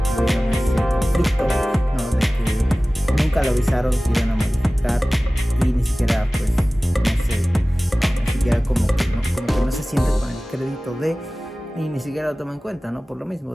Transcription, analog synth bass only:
0.00 0.14 G1 medium
0.18 0.27 C2 medium
0.67 0.79 C2 medium
0.77 0.98 A#1 loud
1.02 1.12 G1 medium
1.15 1.27 C2 loud
1.26 1.37 G1 medium
1.39 1.52 G1 loud
1.50 1.61 C2 medium
2.12 2.21 C2 medium
2.60 2.73 C2 medium
2.71 2.91 A#1 loud
2.95 3.06 G1 medium
3.08 3.45 C2 loud
3.43 4.01 G1 medium
4.05 4.14 C2 loud
4.53 4.66 C2 medium
4.65 4.85 A#1 loud
4.89 4.99 G1 medium
5.02 5.39 C2 loud
5.37 5.95 A#1 medium
5.99 6.08 A#1 loud
6.47 6.60 A#1 medium
6.58 6.78 G#1 loud
6.82 6.93 F2 medium
6.96 7.32 A#1 loud
7.31 7.88 F2 medium
7.92 8.01 A#1 loud
8.41 8.53 A#1 medium
8.52 8.72 G#1 medium
8.76 8.87 F2 medium
8.89 9.02 A#1 loud
9.00 9.11 F2 medium
9.13 9.26 F1 loud
9.24 9.35 F2 medium
9.49 9.63 F1 medium
9.97 10.19 F1 medium

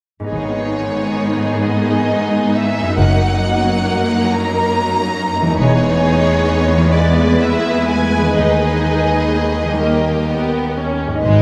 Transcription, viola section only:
0.31 2.95 D#3 soft
0.31 2.94 B3 soft
2.98 5.55 F#3 soft
2.98 5.55 A#3 soft
5.59 9.78 G#3 soft
5.59 8.34 B3 medium
8.39 9.69 D#4 soft
9.83 10.28 A#3 soft
10.30 10.77 B3 soft
10.79 11.25 C#4 soft
11.25 11.42 G#3 soft
11.25 11.42 D#4 soft

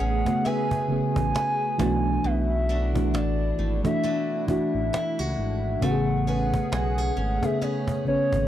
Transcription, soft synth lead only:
0.00 0.48 F#5 loud
0.46 2.27 G#5 loud
2.25 3.14 E5 loud
3.15 3.81 D5 medium
3.86 4.45 E5 loud
4.49 5.85 E5 loud
5.84 6.73 F#5 loud
6.74 7.46 F#5 loud
7.44 7.62 E5 medium
7.63 8.04 C#5 medium
8.08 8.47 C#5 loud

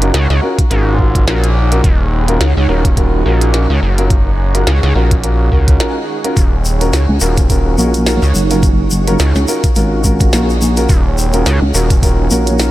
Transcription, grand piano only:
0.02 0.13 C#4 medium
0.02 0.13 F4 medium
0.02 0.13 F#4 medium
0.02 0.13 A#4 loud
0.43 0.57 C#4 medium
0.43 0.57 F4 medium
0.43 0.57 F#4 medium
0.43 0.57 A#4 loud
0.71 0.92 C#4 loud
0.71 0.92 F4 medium
0.71 0.92 F#4 medium
0.71 0.92 A#4 loud
0.99 1.25 C#4 medium
0.99 1.24 F4 medium
0.99 1.24 F#4 medium
0.99 1.24 A#4 medium
1.27 1.41 C#4 medium
1.27 1.41 F4 medium
1.27 1.41 F#4 medium
1.27 1.41 A#4 medium
1.72 1.83 C#4 medium
1.72 1.83 F4 medium
1.72 1.82 F#4 medium
1.72 1.83 A#4 loud
2.28 2.39 C#4 loud
2.28 2.39 F4 medium
2.28 2.39 F#4 medium
2.28 2.39 A#4 loud
2.69 2.83 C#4 loud
2.69 2.83 F4 medium
2.69 2.83 F#4 medium
2.69 2.83 A#4 loud
2.97 3.18 C#4 loud
2.97 3.18 F4 medium
2.97 3.18 F#4 medium
2.97 3.18 A#4 loud
3.26 3.51 C#4 medium
3.26 3.51 F4 medium
3.26 3.51 F#4 medium
3.26 3.51 A#4 loud
3.54 3.68 C#4 medium
3.54 3.68 F4 medium
3.54 3.68 F#4 medium
3.54 3.68 A#4 medium
3.98 4.09 C#4 medium
3.98 4.09 F4 medium
3.98 4.09 F#4 medium
3.98 4.09 A#4 loud
4.55 4.65 C#4 medium
4.55 4.65 F4 medium
4.55 4.65 F#4 medium
4.55 4.65 A#4 loud
4.95 5.09 C#4 medium
4.95 5.09 F4 medium
4.95 5.09 F#4 medium
4.95 5.09 A#4 loud
5.23 5.44 C#4 medium
5.23 5.44 F4 medium
5.23 5.44 F#4 medium
5.23 5.44 A#4 loud
5.52 5.77 C#4 medium
5.52 5.77 F4 medium
5.52 5.77 F#4 medium
5.52 5.77 A#4 medium
5.80 5.94 C#4 medium
5.80 5.94 F4 medium
5.80 5.94 F#4 medium
5.80 5.94 A#4 medium
6.24 6.35 C#4 loud
6.24 6.35 F4 medium
6.24 6.35 F#4 medium
6.24 6.35 A#4 loud
6.81 6.92 C#4 medium
6.81 6.92 F4 medium
6.81 6.92 F#4 medium
6.81 6.92 A#4 loud
7.21 7.36 C#4 medium
7.21 7.36 F4 medium
7.21 7.36 F#4 medium
7.21 7.36 A#4 loud
7.50 7.71 C#4 medium
7.50 7.71 F4 medium
7.50 7.71 F#4 medium
7.50 7.71 A#4 loud
7.78 8.03 C#4 medium
7.78 8.03 F4 medium
7.78 8.03 F#4 medium
7.78 8.03 A#4 medium
8.06 8.20 C#4 medium
8.06 8.20 F4 medium
8.06 8.20 F#4 medium
8.06 8.20 A#4 medium
8.51 8.62 C#4 loud
8.51 8.62 F4 medium
8.51 8.62 F#4 medium
8.51 8.62 A#4 loud
9.07 9.18 C#4 medium
9.07 9.18 F4 medium
9.07 9.18 F#4 medium
9.07 9.18 A#4 loud
9.48 9.62 C#4 medium
9.48 9.62 F4 medium
9.48 9.62 F#4 medium
9.48 9.62 A#4 loud
9.76 9.97 C#4 medium
9.76 9.97 F4 medium
9.76 9.97 F#4 medium
9.76 9.97 A#4 loud
10.04 10.30 C#4 medium
10.04 10.30 F4 medium
10.04 10.30 F#4 medium
10.04 10.30 A#4 loud
10.33 10.47 C#4 medium
10.33 10.47 F4 medium
10.33 10.47 F#4 medium
10.33 10.47 A#4 medium
10.77 10.88 C#4 loud
10.77 10.88 F4 medium
10.77 10.88 F#4 medium
10.77 10.88 A#4 loud
11.34 11.45 C#4 loud
11.34 11.45 F4 medium
11.34 11.45 F#4 medium
11.34 11.45 A#4 loud
11.75 11.89 C#4 loud
11.75 11.89 F4 medium
11.75 11.88 F#4 medium
11.75 11.88 A#4 loud
12.03 12.24 C#4 loud
12.03 12.24 F4 medium
12.03 12.24 F#4 medium
12.03 12.24 A#4 loud
12.31 12.57 C#4 medium
12.31 12.57 F4 medium
12.31 12.57 F#4 medium
12.31 12.57 A#4 loud
12.59 12.70 C#4 medium
12.59 12.70 F4 medium
12.59 12.70 F#4 medium
12.59 12.70 A#4 medium

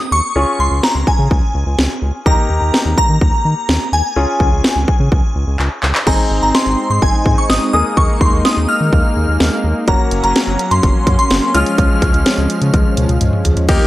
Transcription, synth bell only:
0.00 0.14 D#6 loud
0.12 0.61 C#6 loud
0.60 0.84 C6 medium
0.84 1.06 A#5 medium
1.08 1.98 G#5 medium
2.27 2.97 A#5 loud
2.98 3.96 A#5 loud
3.93 5.56 G#5 medium
6.07 6.42 A#5 medium
6.43 6.55 A#5 medium
6.55 6.89 C6 medium
6.91 7.03 C6 medium
7.02 7.39 G#5 medium
7.38 7.50 C#6 medium
7.50 7.72 D#6 medium
7.73 7.98 D#6 loud
7.97 8.22 C#6 loud
8.21 8.46 C6 medium
8.45 8.67 D#6 loud
8.69 9.60 F6 loud
9.88 10.21 A#5 medium
10.24 10.73 A#5 medium
10.71 11.18 C6 medium
11.19 11.56 C6 medium
11.54 13.17 F6 loud

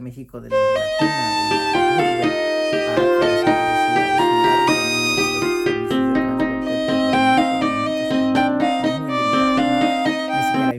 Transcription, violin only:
0.52 0.77 C5 medium
0.75 1.01 D#5 medium
0.99 1.75 A5 medium
1.73 2.00 G5 medium
1.99 2.24 F5 medium
2.23 2.98 D#5 medium
2.96 3.23 C5 medium
3.21 3.44 D#5 medium
3.44 4.19 G5 medium
4.18 4.69 A#5 loud
4.67 5.65 D#6 medium
6.63 7.14 D#5 medium
7.13 7.39 G5 medium
7.37 7.63 F5 medium
7.61 7.88 D5 medium
7.86 8.22 D#5 medium
8.36 8.46 G5 medium
8.61 8.82 F5 medium
8.85 8.96 D#5 medium
9.10 9.59 D5 medium
9.58 10.07 F5 medium
10.05 10.29 D#5 medium
10.30 10.64 G5 medium

